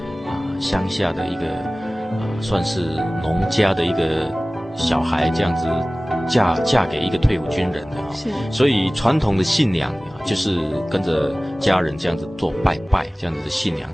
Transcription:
0.00 2.06 F#2 soft
0.00 0.71 A3 soft
0.00 0.24 B5 medium
0.27 2.06 C#3 soft
0.27 0.70 A5 medium
0.73 1.63 A3 soft
0.73 1.16 A5 medium
1.19 2.08 C#4 soft
1.19 1.64 F#5 medium
1.64 2.09 A3 soft
1.64 2.07 F#5 medium
2.10 4.76 A2 medium
2.54 3.44 C#4 soft
2.54 2.97 G5 medium
2.98 4.75 E3 soft
2.98 3.40 F#5 medium
3.42 4.35 C#4 medium
3.42 3.86 F#5 medium
3.87 4.76 E4 medium
3.87 4.31 E5 medium
4.32 4.75 E5 medium
4.36 4.79 C#4 soft
4.79 7.43 E2 medium
5.21 6.11 E3 medium
5.21 5.64 F#5 loud
5.65 7.43 B2 medium
5.65 6.13 E5 medium
6.11 7.01 E3 medium
6.11 6.54 F#5 medium
6.55 7.44 A3 soft
6.55 7.43 A4 medium
6.55 7.43 B4 medium
6.55 7.49 E5 medium
7.03 7.46 E3 soft
7.46 10.21 D2 medium
7.46 9.28 A4 soft
7.46 9.27 D5 medium
7.91 8.81 D3 soft
8.38 10.21 A2 soft
8.83 9.77 D3 soft
9.31 10.23 E3 soft
9.79 10.24 D3 soft
10.26 12.88 F#2 soft
10.72 11.64 E3 soft
10.72 11.16 D5 medium
11.16 11.61 C#5 medium
11.20 12.88 C#3 soft
11.63 12.55 E3 soft
11.63 12.07 C#5 medium
12.08 12.88 A3 soft
12.08 12.52 A4 medium
12.54 12.88 E3 soft
12.54 12.88 A4 medium

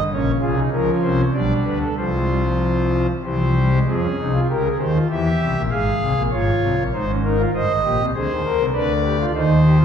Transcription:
0.00 0.10 D3 medium
0.12 0.31 A#1 medium
0.12 0.31 A#2 medium
0.12 0.64 C#3 medium
0.12 0.31 C#4 medium
0.12 0.31 C#5 medium
0.41 0.60 C2 medium
0.41 0.60 C3 medium
0.41 0.55 F4 medium
0.41 0.60 G#4 medium
0.57 0.70 D#4 medium
0.71 0.90 C#2 medium
0.71 0.90 C#3 medium
0.71 1.24 F3 medium
0.71 1.24 C#4 medium
0.71 0.90 A#4 medium
1.02 1.21 C2 medium
1.02 1.22 C3 medium
1.02 1.21 C5 medium
1.33 1.53 B1 medium
1.33 1.53 B2 medium
1.33 1.88 G3 medium
1.33 1.88 D4 medium
1.33 1.53 D5 medium
1.65 1.85 D2 medium
1.65 1.84 D3 medium
1.65 1.78 B4 medium
1.80 1.94 A4 medium
1.97 3.07 C2 medium
1.97 3.07 C3 medium
1.97 2.10 F3 medium
1.97 3.07 F4 medium
1.97 3.07 C5 medium
2.13 2.27 G#3 medium
2.29 2.42 G3 medium
2.44 3.13 F3 medium
3.24 3.79 C2 medium
3.24 3.79 C3 medium
3.24 3.38 E3 medium
3.24 3.79 G4 medium
3.24 3.79 C5 medium
3.39 3.53 F3 medium
3.56 3.70 G3 medium
3.72 3.86 G#3 medium
3.87 4.07 F2 medium
3.87 4.07 F3 medium
3.87 4.01 C4 medium
3.87 4.41 G#4 medium
4.03 4.16 C#4 medium
4.19 4.38 C2 medium
4.19 4.38 C3 medium
4.19 4.32 D#4 medium
4.34 4.47 F4 medium
4.49 4.68 C#2 medium
4.49 4.68 C#3 medium
4.49 4.62 G4 medium
4.49 4.68 A#4 medium
4.65 4.78 G#4 medium
4.79 4.98 D#2 medium
4.79 4.99 D#3 medium
4.79 4.92 G4 medium
4.79 4.98 C5 medium
4.94 5.08 F4 medium
5.10 5.29 E2 medium
5.10 5.29 E3 medium
5.10 5.62 G4 medium
5.10 5.62 E5 medium
5.41 5.54 C2 medium
5.41 5.54 C3 medium
5.56 5.69 A#1 medium
5.56 5.69 A#2 medium
5.71 5.90 G#1 medium
5.71 5.90 G#2 medium
5.71 6.22 G#4 medium
5.71 6.22 F5 medium
6.00 6.13 C2 medium
6.00 6.13 C3 medium
6.16 6.29 A#1 medium
6.16 6.29 A#2 medium
6.31 6.50 G#1 medium
6.31 6.50 G#2 medium
6.31 6.83 F4 medium
6.31 6.83 C#5 medium
6.61 6.74 C2 medium
6.61 6.75 C3 medium
6.78 6.90 A#1 medium
6.78 6.90 A#2 medium
6.93 7.45 G#1 medium
6.93 7.45 G#2 medium
6.93 7.05 D#4 medium
6.93 7.12 C5 medium
7.08 7.21 C#4 medium
7.24 7.36 D#4 medium
7.24 7.42 A#4 medium
7.39 7.51 F4 medium
7.54 7.66 G1 medium
7.54 7.66 G2 medium
7.54 7.72 C5 medium
7.54 8.05 D#5 medium
7.70 7.82 G#1 medium
7.70 7.82 G#2 medium
7.84 7.97 A#1 medium
7.84 7.97 A#2 medium
7.84 8.02 G4 medium
8.00 8.12 C2 medium
8.00 8.12 C3 medium
8.15 8.27 D2 medium
8.15 8.27 D3 medium
8.15 8.33 G#4 medium
8.15 8.66 C5 medium
8.31 8.42 D#2 medium
8.31 8.42 D#3 medium
8.44 8.57 D2 medium
8.44 8.56 D3 medium
8.44 8.63 A#4 medium
8.58 8.71 C2 medium
8.58 8.71 C3 medium
8.73 9.26 D2 medium
8.73 9.26 D3 medium
8.73 8.92 B4 medium
8.73 9.25 D5 medium
9.04 9.17 G4 medium
9.20 9.32 F4 medium
9.34 9.85 D#2 medium
9.34 9.85 D#3 medium
9.34 9.53 D#4 medium
9.34 9.85 C5 medium
9.65 9.77 G4 medium
9.80 9.85 F4 medium

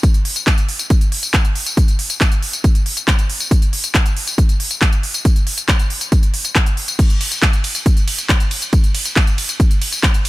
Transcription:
0.03 kick loud
0.03 closed hi-hat medium
0.03 tambourine medium
0.14 closed hi-hat soft
0.14 tambourine soft
0.25 open hi-hat loud
0.36 closed hi-hat medium
0.36 tambourine medium
0.47 kick loud
0.47 clap loud
0.47 closed hi-hat medium
0.47 tambourine medium
0.58 closed hi-hat medium
0.58 tambourine soft
0.69 open hi-hat medium
0.79 closed hi-hat medium
0.79 tambourine medium
0.90 kick loud
0.90 closed hi-hat medium
0.90 tambourine medium
1.01 closed hi-hat medium
1.01 tambourine soft
1.12 open hi-hat loud
1.23 closed hi-hat medium
1.23 tambourine medium
1.34 kick loud
1.34 clap loud
1.34 closed hi-hat medium
1.45 closed hi-hat medium
1.45 tambourine soft
1.55 open hi-hat medium
1.66 closed hi-hat medium
1.66 tambourine medium
1.77 kick loud
1.77 closed hi-hat medium
1.77 tambourine medium
1.88 closed hi-hat medium
1.88 tambourine soft
1.99 open hi-hat loud
2.10 closed hi-hat medium
2.10 tambourine medium
2.21 kick loud
2.21 clap loud
2.21 closed hi-hat medium
2.21 tambourine medium
2.32 closed hi-hat medium
2.32 tambourine soft
2.42 open hi-hat medium
2.53 closed hi-hat medium
2.53 tambourine medium
2.64 kick loud
2.64 closed hi-hat loud
2.64 tambourine medium
2.75 closed hi-hat medium
2.75 tambourine soft
2.86 open hi-hat loud
2.97 closed hi-hat medium
2.97 tambourine medium
3.08 kick loud
3.08 clap loud
3.08 closed hi-hat medium
3.08 tambourine medium
3.19 closed hi-hat medium
3.19 tambourine soft
3.30 open hi-hat medium
3.40 closed hi-hat medium
3.40 tambourine medium
3.51 kick loud
3.51 closed hi-hat loud
3.51 tambourine medium
3.62 closed hi-hat medium
3.62 tambourine soft
3.73 open hi-hat loud
3.84 closed hi-hat medium
3.84 tambourine medium
3.95 kick loud
3.95 clap loud
3.95 closed hi-hat medium
3.95 tambourine medium
4.06 closed hi-hat medium
4.06 tambourine soft
4.17 open hi-hat medium
4.27 closed hi-hat medium
4.27 tambourine medium
4.38 kick loud
4.38 closed hi-hat loud
4.49 closed hi-hat medium
4.49 tambourine soft
4.60 open hi-hat loud
4.71 closed hi-hat medium
4.71 tambourine medium
4.82 kick loud
4.82 clap loud
4.82 closed hi-hat medium
4.82 tambourine medium
4.93 closed hi-hat medium
4.93 tambourine soft
5.03 open hi-hat medium
5.14 closed hi-hat medium
5.14 tambourine medium
5.25 kick loud
5.25 closed hi-hat loud
5.25 tambourine medium
5.36 closed hi-hat medium
5.36 tambourine soft
5.47 open hi-hat loud
5.58 closed hi-hat medium
5.58 tambourine medium
5.69 kick loud
5.69 clap loud
5.69 closed hi-hat loud
5.69 tambourine soft
5.79 closed hi-hat medium
5.79 tambourine soft
5.90 open hi-hat medium
6.01 closed hi-hat medium
6.01 tambourine medium
6.12 kick loud
6.12 closed hi-hat loud
6.12 tambourine medium
6.23 closed hi-hat medium
6.23 tambourine soft
6.34 open hi-hat loud
6.45 closed hi-hat medium
6.45 tambourine medium
6.55 kick loud
6.55 clap loud
6.55 closed hi-hat loud
6.55 tambourine medium
6.66 closed hi-hat medium
6.66 tambourine soft
6.77 open hi-hat medium
6.88 closed hi-hat medium
6.88 tambourine medium
6.99 kick loud
6.99 closed hi-hat loud
6.99 crash medium
7.10 closed hi-hat medium
7.10 tambourine soft
7.21 open hi-hat loud
7.21 ride medium
7.32 closed hi-hat medium
7.32 tambourine medium
7.42 kick loud
7.42 clap loud
7.42 closed hi-hat medium
7.53 closed hi-hat medium
7.53 tambourine soft
7.64 open hi-hat loud
7.64 ride medium
7.75 closed hi-hat medium
7.75 tambourine medium
7.86 kick loud
7.86 closed hi-hat loud
7.86 tambourine medium
7.97 closed hi-hat medium
7.97 tambourine soft
8.08 open hi-hat loud
8.08 ride medium
8.18 closed hi-hat medium
8.18 tambourine medium
8.29 kick loud
8.29 clap loud
8.29 closed hi-hat loud
8.29 tambourine medium
8.40 closed hi-hat medium
8.40 tambourine soft
8.51 open hi-hat medium
8.51 ride medium
8.62 closed hi-hat medium
8.62 tambourine medium
8.73 kick loud
8.73 closed hi-hat loud
8.73 tambourine medium
8.84 closed hi-hat medium
8.84 tambourine soft
8.95 open hi-hat loud
8.95 ride medium
9.05 closed hi-hat medium
9.05 tambourine medium
9.16 kick loud
9.16 clap loud
9.16 closed hi-hat medium
9.16 tambourine soft
9.27 closed hi-hat medium
9.27 tambourine soft
9.38 open hi-hat loud
9.38 ride medium
9.49 closed hi-hat medium
9.49 tambourine medium
9.60 kick loud
9.60 closed hi-hat loud
9.60 tambourine medium
9.71 closed hi-hat medium
9.71 tambourine soft
9.82 open hi-hat loud
9.82 ride medium
9.92 closed hi-hat medium
9.92 tambourine medium
10.03 kick loud
10.03 clap loud
10.03 closed hi-hat medium
10.14 closed hi-hat medium
10.14 tambourine soft
10.25 open hi-hat medium
10.25 ride medium

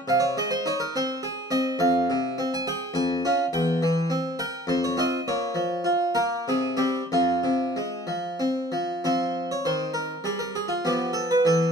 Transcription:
0.08 0.35 C3 medium
0.08 0.22 F5 loud
0.20 0.35 C#5 medium
0.37 0.67 G#3 medium
0.37 0.51 D#5 loud
0.51 0.65 C5 medium
0.66 0.96 D#4 medium
0.66 0.80 C#5 loud
0.80 0.94 A#4 medium
0.96 1.24 C4 medium
0.96 1.23 C5 medium
1.23 1.52 G#4 medium
1.51 1.79 C4 soft
1.51 1.79 D#5 loud
1.79 2.06 F2 medium
1.79 2.50 F5 loud
2.10 2.38 C3 medium
2.38 2.67 C4 medium
2.54 2.66 G#5 loud
2.67 2.94 G#4 medium
2.67 2.94 G5 loud
2.94 3.21 F2 medium
2.94 3.42 G#5 loud
3.25 3.44 C#4 medium
3.25 3.44 F4 medium
3.53 3.79 E2 medium
3.53 4.26 G5 loud
3.82 4.11 E3 soft
4.10 4.39 C4 medium
4.39 4.68 A#4 medium
4.39 4.63 G5 loud
4.67 4.96 F2 medium
4.67 4.82 C5 medium
4.84 4.98 C#5 medium
4.97 5.18 C4 medium
4.97 5.19 F4 medium
4.97 5.27 D#5 loud
5.28 5.56 A#2 medium
5.28 6.17 C#5 medium
5.55 5.86 F3 soft
5.84 6.17 F4 soft
6.15 6.47 A#3 medium
6.15 6.47 A#4 medium
6.48 6.79 C3 medium
6.48 6.76 G#4 medium
6.77 7.01 G3 soft
6.77 7.01 C4 soft
6.77 7.05 G4 medium
7.12 7.42 F2 medium
7.12 8.72 F4 medium
7.44 7.77 C3 soft
7.76 8.09 G#3 soft
8.07 8.41 F3 soft
8.40 8.73 C4 soft
8.72 9.03 F3 soft
9.04 9.54 F3 soft
9.04 10.83 C4 soft
9.04 9.51 C5 medium
9.51 9.66 C#5 medium
9.65 10.14 D#3 soft
9.65 9.91 C5 medium
9.94 10.25 A#4 medium
10.24 10.73 G3 soft
10.24 10.41 G#4 medium
10.39 10.55 A#4 medium
10.55 10.71 G#4 medium
10.68 10.85 F4 medium
10.85 11.34 F3 soft
10.85 11.71 B3 soft
10.85 11.12 G4 medium
11.13 11.30 A4 medium
11.31 11.47 B4 medium
11.45 11.71 E3 soft
11.45 11.71 A4 medium

